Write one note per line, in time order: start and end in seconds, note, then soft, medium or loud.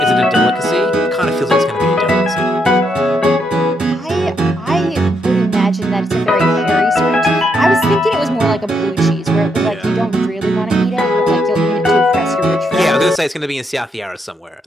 0.00 0.21 D#5 medium
0.00 0.21 F#5 loud
0.06 0.25 B2 medium
0.06 0.25 F#3 medium
0.06 0.26 A3 soft
0.06 0.26 D#4 medium
0.06 0.26 F#4 medium
0.23 0.28 C#5 medium
0.23 0.27 E5 medium
0.34 0.45 B2 medium
0.34 0.46 F#3 medium
0.34 0.46 A3 medium
0.34 0.46 D#4 medium
0.34 0.46 F#4 medium
0.34 0.51 D#5 medium
0.34 0.52 F#5 loud
0.53 1.47 B4 medium
0.53 1.46 E5 medium
0.63 0.83 E3 medium
0.63 0.83 B3 medium
0.63 0.84 D#4 medium
0.63 0.83 G#4 medium
0.93 1.04 E3 medium
0.93 1.04 B3 medium
0.93 1.04 D#4 medium
0.93 1.04 G#4 medium
1.21 1.41 E3 soft
1.21 1.41 B3 medium
1.21 1.41 D#4 medium
1.21 1.42 G#4 medium
1.50 1.61 E3 medium
1.50 1.61 B3 medium
1.50 1.61 D#4 medium
1.50 1.67 G#4 medium
1.50 1.62 G#4 medium
1.50 1.67 C#5 medium
1.68 1.95 G#4 medium
1.68 1.96 B4 medium
1.80 1.99 E3 medium
1.80 1.99 F#3 medium
1.80 1.99 B3 medium
1.80 1.99 F#4 medium
1.80 1.99 G#4 medium
1.97 2.08 B4 medium
1.97 2.08 D#5 medium
2.08 2.19 E3 medium
2.08 2.19 F#3 medium
2.08 2.19 B3 medium
2.08 2.19 F#4 medium
2.08 2.19 G#4 medium
2.08 2.25 B4 medium
2.08 2.25 E5 loud
2.26 2.63 E5 medium
2.26 2.67 G#5 loud
2.36 2.56 E3 medium
2.36 2.56 F#3 medium
2.36 2.56 B3 medium
2.36 2.56 F#4 medium
2.36 2.57 G#4 medium
2.65 2.76 E3 medium
2.65 2.76 F#3 medium
2.65 2.76 B3 medium
2.65 2.76 F#4 medium
2.65 2.77 G#4 medium
2.65 2.82 B4 medium
2.65 2.82 F#5 medium
2.82 3.21 C#5 medium
2.82 3.24 E5 medium
2.95 3.14 C#3 medium
2.95 3.14 E3 medium
2.95 3.15 B3 medium
2.95 3.15 C#4 medium
2.95 3.15 G#4 medium
3.23 3.34 C#3 medium
3.23 3.34 E3 medium
3.23 3.34 B3 medium
3.23 3.34 C#4 medium
3.23 3.39 G#4 medium
3.23 3.35 G#4 medium
3.23 3.40 C#5 medium
3.40 3.67 G#4 medium
3.40 3.69 B4 medium
3.51 3.71 C#3 medium
3.51 3.71 E3 medium
3.51 3.71 B3 medium
3.51 3.71 C#4 medium
3.51 3.71 G#4 medium
3.80 3.91 C#3 medium
3.80 3.91 E3 medium
3.80 3.91 B3 medium
3.80 3.91 C#4 medium
3.80 3.91 G#4 medium
4.09 4.28 F#2 medium
4.09 4.29 C#3 medium
4.09 4.29 E3 medium
4.09 4.29 A#3 medium
4.09 4.29 C#4 medium
4.09 4.29 F#4 medium
4.37 4.48 F#2 medium
4.37 4.49 C#3 medium
4.37 4.49 E3 medium
4.37 4.49 A#3 medium
4.37 4.49 C#4 medium
4.37 4.49 F#4 medium
4.66 4.86 F#2 medium
4.66 4.86 C#3 medium
4.66 4.86 E3 medium
4.66 4.86 A#3 medium
4.66 4.87 C#4 medium
4.66 4.86 F#4 medium
4.95 5.06 F#2 medium
4.95 5.06 C#3 medium
4.95 5.06 E3 medium
4.95 5.07 A#3 medium
4.95 5.07 C#4 medium
4.95 5.07 F#4 medium
5.23 5.43 B2 medium
5.23 5.43 F#3 medium
5.23 5.44 A3 medium
5.23 5.44 D#4 medium
5.23 5.44 F#4 medium
5.52 5.63 B2 medium
5.52 5.64 F#3 medium
5.52 5.64 A3 medium
5.52 5.64 D#4 medium
5.52 5.64 F#4 medium
5.82 6.01 B2 medium
5.82 6.01 F#3 medium
5.82 6.01 A3 medium
5.82 6.02 D#4 medium
5.82 6.02 F#4 medium
6.10 6.21 B2 medium
6.10 6.21 F#3 medium
6.10 6.22 A3 medium
6.10 6.22 D#4 medium
6.10 6.22 F#4 medium
6.28 6.39 B4 medium
6.28 6.40 D#5 medium
6.39 6.59 E3 medium
6.39 6.59 B3 medium
6.39 6.59 D#4 medium
6.39 6.59 G#4 medium
6.39 6.56 B4 medium
6.39 6.58 E5 medium
6.57 6.95 D#5 medium
6.57 6.97 F#5 medium
6.68 6.79 E3 medium
6.68 6.79 B3 medium
6.68 6.79 D#4 medium
6.68 6.79 G#4 medium
6.96 7.16 E3 soft
6.96 7.16 B3 medium
6.96 7.16 D#4 medium
6.96 7.17 G#4 medium
6.96 7.13 B4 medium
6.96 7.14 E5 medium
7.14 7.25 E5 medium
7.14 7.24 G#5 medium
7.25 7.36 E3 medium
7.25 7.36 B3 medium
7.25 7.37 D#4 medium
7.25 7.37 G#4 medium
7.25 7.42 E5 medium
7.25 7.41 G#5 loud
7.41 7.53 G#5 medium
7.41 7.54 B5 medium
7.54 7.73 A2 medium
7.54 7.73 C#3 medium
7.54 7.74 E3 medium
7.54 7.74 B3 medium
7.54 7.74 C#4 medium
7.54 7.81 E5 medium
7.54 7.83 A5 loud
7.82 7.94 A2 medium
7.82 7.94 C#3 medium
7.82 7.94 E3 medium
7.82 7.94 B3 medium
7.82 7.94 C#4 medium
7.82 8.54 E5 medium
7.82 8.53 B5 loud
8.12 8.31 A2 medium
8.12 8.32 C#3 medium
8.12 8.32 E3 medium
8.12 8.32 B3 medium
8.12 8.32 C#4 medium
8.40 8.51 A2 medium
8.40 8.51 C#3 medium
8.40 8.51 E3 medium
8.40 8.51 B3 medium
8.40 8.51 C#4 medium
8.68 8.88 A2 medium
8.68 8.88 C#3 medium
8.68 8.88 E3 medium
8.68 8.88 A3 medium
8.68 8.88 C#4 medium
8.68 8.89 F#4 medium
8.97 9.08 A2 medium
8.97 9.08 C#3 medium
8.97 9.09 E3 medium
8.97 9.09 A3 medium
8.97 9.09 C#4 medium
8.97 9.09 F#4 medium
9.26 9.46 A2 medium
9.26 9.46 C#3 medium
9.26 9.46 E3 medium
9.26 9.46 A3 medium
9.26 9.46 C#4 medium
9.26 9.46 F#4 medium
9.55 9.66 A2 medium
9.55 9.66 C#3 medium
9.55 9.66 E3 medium
9.55 9.66 A3 medium
9.55 9.67 C#4 medium
9.55 9.67 F#4 medium
9.83 10.03 B2 medium
9.83 10.03 F#3 medium
9.83 10.03 A3 medium
9.83 10.04 D#4 medium
9.83 10.04 F#4 medium
10.13 10.24 B2 medium
10.13 10.24 F#3 medium
10.13 10.24 A3 medium
10.13 10.24 D#4 medium
10.13 10.24 F#4 medium
10.41 10.61 B2 soft
10.41 10.61 F#3 medium
10.41 10.61 A3 medium
10.41 10.61 D#4 medium
10.41 10.61 F#4 medium
10.70 10.81 B2 medium
10.70 10.81 F#3 medium
10.70 10.81 A3 medium
10.70 10.81 D#4 medium
10.70 10.82 F#4 medium
10.98 11.18 E3 medium
10.98 11.18 G#3 medium
10.98 11.18 B3 medium
10.98 11.18 E4 medium
10.98 11.18 G#4 medium
10.98 11.81 G#4 medium
10.98 11.85 B4 medium
11.26 11.38 E3 medium
11.26 11.38 G#3 medium
11.26 11.38 B3 medium
11.26 11.38 E4 medium
11.26 11.39 G#4 medium
11.55 11.75 E3 medium
11.55 11.75 G#3 medium
11.55 11.76 B3 soft
11.55 11.76 E4 medium
11.55 11.76 G#4 medium
11.85 11.96 E3 medium
11.85 11.96 G#3 medium
11.85 11.96 B3 medium
11.85 11.96 E4 medium
11.85 11.96 G#4 medium
11.85 12.13 B4 medium
11.85 12.13 F#5 medium
12.13 12.33 E3 medium
12.13 12.33 A3 medium
12.13 12.33 C#4 medium
12.13 12.34 F#4 medium
12.13 12.68 C#5 medium
12.13 12.73 E5 medium
12.42 12.53 E3 medium
12.42 12.53 A3 medium
12.42 12.54 C#4 medium
12.42 12.54 F#4 medium
12.71 12.91 E3 medium
12.71 12.91 A3 medium
12.71 12.91 C#4 medium
12.71 12.92 F#4 medium
12.71 13.14 A4 medium
12.71 13.14 C#5 medium
13.00 13.11 E3 medium
13.00 13.11 A3 medium
13.00 13.11 C#4 medium
13.00 13.11 F#4 medium